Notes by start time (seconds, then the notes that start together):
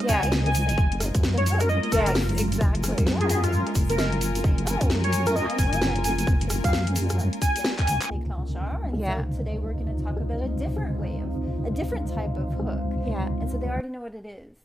Already playing: G#3 C4 D#4 F4 C5 D#5
0.00 cross-stick, closed hi-hat
0.09 C#2 G#5, kick, open hi-hat, shaker
0.23 closed hi-hat, shaker
0.32 snare, shaker
0.46 G#5, closed hi-hat
0.55 open hi-hat, shaker
0.69 G#1, closed hi-hat, shaker
0.78 F#1 A#3 C#4 F4, kick, shaker
0.92 A#4, closed hi-hat
1.00 cross-stick, open hi-hat, shaker
1.15 F#2, kick, closed hi-hat, shaker
1.23 snare, shaker
1.38 C#5, closed hi-hat
1.46 C#5, open hi-hat, shaker
1.60 A#4, cross-stick, closed hi-hat, shaker
1.69 D#5, shaker
1.83 D#5, closed hi-hat
1.92 F#1 A#4, kick, open hi-hat, shaker
2.06 closed hi-hat, shaker
2.15 snare, shaker
2.29 closed hi-hat
2.38 open hi-hat, shaker
2.52 G#5, closed hi-hat, shaker
2.61 F#1, kick, shaker
2.75 closed hi-hat
2.83 cross-stick, open hi-hat, shaker
2.98 F#2, kick, closed hi-hat, shaker
3.07 snare, shaker
3.21 G#4, closed hi-hat
3.30 G#4, open hi-hat, shaker
3.44 F4, cross-stick, closed hi-hat, shaker
3.53 shaker
3.67 cross-stick, closed hi-hat
3.75 F#1, kick, open hi-hat, shaker
3.90 A#4, closed hi-hat, shaker
3.98 A#4, snare, shaker
4.12 closed hi-hat
4.21 open hi-hat, shaker
4.35 closed hi-hat, shaker
4.44 F#1, kick, shaker
4.58 closed hi-hat
4.67 cross-stick, open hi-hat, shaker
4.81 F#2, kick, closed hi-hat, shaker
4.90 snare, shaker
5.04 C#5, closed hi-hat
5.13 C#5, open hi-hat, shaker
5.26 A#4, cross-stick, closed hi-hat, shaker
5.36 D#5, shaker
5.50 D#5, closed hi-hat
5.58 F#1 G#5, kick, open hi-hat, shaker
5.73 G#5, closed hi-hat, shaker
5.81 G#5, snare, shaker
5.96 closed hi-hat
6.04 G#5, open hi-hat, shaker
6.18 G#5, closed hi-hat, shaker
6.27 F#1, kick, shaker
6.41 closed hi-hat
6.50 cross-stick, open hi-hat, shaker
6.64 F#2 F5, kick, closed hi-hat, shaker
6.73 snare, shaker
6.87 closed hi-hat
6.96 open hi-hat, shaker
7.09 cross-stick, closed hi-hat, shaker
7.19 shaker
7.33 closed hi-hat
7.41 G#5, kick, open hi-hat, shaker
7.56 closed hi-hat, shaker
7.64 snare, shaker
7.79 G#5, kick, clap, closed hi-hat
7.87 C#2, open hi-hat, shaker
8.02 clap, closed hi-hat, shaker
8.10 C#2 G#3 C4 D#4 F4, crash
8.66 C5
8.73 F5
8.93 cross-stick
10.17 cross-stick
10.77 cross-stick
10.99 cross-stick
12.60 cross-stick